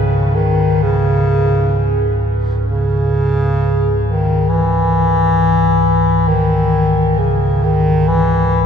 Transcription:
Already playing: C#2 G#2 C#3 C#4 G#4 B4 D#5
0.35 D#3
0.83 C#3
2.65 C#3
4.05 D#3
4.47 C#2 G#2 E3
6.28 D#3
7.18 C#3
7.64 D#3
8.09 E3

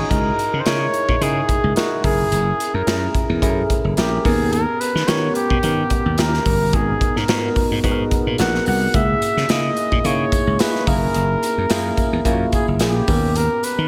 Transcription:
Already playing: C#4 D#4 F#4 G#4
0.10 C#2 D#4 E4 G#4 A#4, kick, closed hi-hat
0.39 closed hi-hat
0.53 C#3
0.60 C5
0.66 C#3 D#4 E4 G#4 A#4 C#5, snare, closed hi-hat
0.94 closed hi-hat
1.08 A#2, kick
1.21 C#3 D#4 E4 G#4 A#4, closed hi-hat
1.49 kick, closed hi-hat
1.64 C#2
1.76 D#4 E4 F#4 G#4 A#4, snare, closed hi-hat
2.03 F#1 C#4 E4 G#4 A#4, kick, open hi-hat
2.32 F#1, closed hi-hat
2.60 closed hi-hat
2.74 F#2 A#4
2.87 F#2 C#4 E4 G#4 A#4, snare, closed hi-hat
3.15 kick, closed hi-hat
3.29 E2
3.42 F#2 C#4 E4 G#4 A4, kick, closed hi-hat
3.50 A#4
3.70 kick, closed hi-hat
3.84 F#1
3.97 A#1 C#4 E4 G4 G#4 A#4, snare, closed hi-hat
4.24 D#2 B3 C#4 G4 G#4 A#4, kick, open hi-hat
4.52 A#4, closed hi-hat
4.80 B4, closed hi-hat
4.95 D#3, snare
5.07 D#3 B3 C#4 G4 A#4 C#5, snare, closed hi-hat
5.35 G4, closed hi-hat
5.50 B2, kick
5.63 D#3 B3 C#4 G4 A#4, closed hi-hat
5.90 kick, closed hi-hat
6.06 D#2
6.18 D#2 C#4 E4 G4 A#4, snare, closed hi-hat
6.34 snare
6.45 G1, kick, open hi-hat
6.73 G#1 B3 D#4 F#4 G#4, kick, closed hi-hat
6.81 A#4
7.01 kick, closed hi-hat
7.16 G#2 A#4, snare
7.28 G#2 B3 D#4 F#4 A#4, snare, closed hi-hat
7.56 kick, open hi-hat
7.71 G#2
7.84 G#2 B3 D#4 F#4 G#4, kick, closed hi-hat
7.91 A#4
8.11 kick, closed hi-hat
8.27 A#2
8.38 A#1 B3 D#4 F#4 A#4 F#5, snare, closed hi-hat
8.55 snare
8.66 C2 F#5, open hi-hat
8.94 C#2 A#3 C#4 E4 G#4 E5, kick, closed hi-hat
9.22 closed hi-hat, tambourine
9.37 C#3, snare
9.49 C#3 A#3 D#4 E4 G#4 D#5, snare, closed hi-hat, tambourine
9.77 closed hi-hat, tambourine
9.92 A#2, kick
10.04 C#3 A#3 D#4 E4 G#4 C#5, closed hi-hat, tambourine
10.32 kick, closed hi-hat, tambourine
10.47 C#2
10.59 A#3 D#4 E4 G#4 B4, snare, closed hi-hat, tambourine
10.75 snare
10.87 F#1 A#3 C#4 E4 G#4 A#4, kick, open hi-hat, tambourine
11.14 F#1, closed hi-hat
11.43 closed hi-hat, tambourine
11.58 F#2
11.70 F#2 A#3 C#4 E4 G#4, snare, closed hi-hat, tambourine
11.97 kick, closed hi-hat, tambourine
12.13 E2
12.25 F#2 A#3 C#4 E4 F4, kick, closed hi-hat, tambourine
12.33 F#4
12.52 G#4, kick, closed hi-hat, tambourine
12.68 F#1
12.79 A#1 A#3 C#4 E4 G4 G#4, snare, closed hi-hat, tambourine
13.08 D#2 B3 C#4 G4 A#4, kick, open hi-hat, tambourine
13.36 A#4, closed hi-hat
13.63 B4, closed hi-hat, tambourine
13.78 D#3

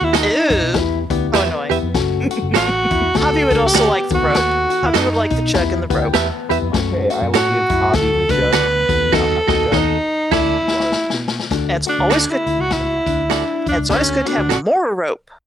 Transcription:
Already playing: B3 D#4 A4
0.01 D#2 E4
0.13 D#4 F#4 A4 D#5, snare, clap, closed hi-hat, tambourine
0.50 F#2 D#4, kick, closed hi-hat
0.62 B2
0.74 E2 E3 B3 E4 G4 B4, kick, snare, closed hi-hat, tambourine
1.10 D2 B3 E4 G4 D5, kick, closed hi-hat, tambourine
1.34 E2 B3 G4 B4 E5, snare, clap, closed hi-hat, tambourine
1.70 E2 B3 E4 G4 B4 E5, closed hi-hat, tambourine
1.83 F2
1.94 F#1 A3 C#4 F#4 A4, kick, snare, closed hi-hat, tambourine
2.31 F#4, closed hi-hat, tambourine
2.42 F#1
2.54 A1 F#4 A4 C#5, snare, clap, closed hi-hat, tambourine
2.90 E2 E4, kick, closed hi-hat, tambourine
3.14 D2 A3 D4 F#4 A4, kick, snare, closed hi-hat, tambourine
3.50 C#2 A3 D4 F#4 A4, kick, closed hi-hat, tambourine
3.66 G4
3.74 D2 B3 F#4 A4 D5, snare, clap, closed hi-hat, tambourine
4.11 D#2 D#3 B3 D#4 F#4 A4, kick, closed hi-hat, tambourine
4.22 D2
4.34 D#2 B3, snare, closed hi-hat, tambourine
4.70 F#4, closed hi-hat, tambourine
4.83 D#2
4.87 E4
4.94 F#2 F#4 A4 D#5, snare, clap, closed hi-hat, tambourine
4.98 D#4
5.13 snare
5.30 B2 D#4, kick, closed hi-hat, tambourine
5.54 E2 E3 B3 E4 G4 B4, kick, snare, closed hi-hat, tambourine
5.90 D2 B3 E4 G4 B4 F#5, kick, closed hi-hat, tambourine
6.02 G5
6.13 E2 B3 G4 B4 E5 A5, snare, clap, closed hi-hat, tambourine
6.49 E2 B3 E4 G4 B4 E5 B5, closed hi-hat, tambourine
6.62 F2
6.73 F#2 A3 C#4 F#4 A4, kick, snare, closed hi-hat, tambourine
7.10 F#4, closed hi-hat, tambourine
7.22 F#2
7.34 A2 F#4 A4 C#5, snare, clap, closed hi-hat, tambourine
7.69 F#2 E4, kick, closed hi-hat
7.92 D2 F#3 A3 D4 F#4 A4, kick, snare, closed hi-hat
8.29 C#2 A3 D4 F#4 A4 B4, kick, closed hi-hat, tambourine
8.53 D2 B3 F#4 A4 D5, snare, clap, closed hi-hat, tambourine
8.89 D#2 D#3 B3 D#4 F#4 A4, kick, closed hi-hat, tambourine
9.12 D#2 D#3 B3 D#4 F#4 A4 D#5, kick, snare, crash
9.48 D#2 D#3 B3 D#4 F#4 A4 D#5, kick, snare
9.72 D#2 D#3 B3 D#4 F#4 A4 D#5, kick, snare
10.31 D2 D3 A3 D4 E4 A4 D5, kick, snare, crash
10.68 snare
10.80 snare
10.92 snare
11.10 snare
11.28 snare
11.39 snare
11.51 D2 D3 A3 D4 F#4 A4, kick, snare, closed hi-hat, tambourine
11.86 A3 D4 F#4 A4, closed hi-hat, tambourine
11.99 D2
12.10 F#4 A4 D5, snare, clap, closed hi-hat, tambourine
12.31 E4
12.46 D2 E4, closed hi-hat, tambourine
12.58 C#2 F#4
12.70 E4 F#4, kick, snare, closed hi-hat
13.06 D2 D4, kick, closed hi-hat, tambourine
13.29 D4 F#4 A4 D5, snare, clap, closed hi-hat, tambourine
13.66 E2 D4, kick, closed hi-hat, tambourine
13.78 C#2
13.90 D2 D3 A3 C#4 D4 F#4 A4, kick, snare, closed hi-hat, tambourine
14.25 A3 D4 F#4 B4, closed hi-hat, tambourine
14.37 D2
14.49 A1 F#4 A4 D5, snare, clap, closed hi-hat, tambourine

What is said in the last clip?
Ooh. How annoying. Hobby would also like the rope. Hobby would like the jug and the rope. okay, I will give Hobby the jug. You now have the jug, and you are attuned, And it's always good I think. Mm-hmm. and it's always good to have more rope.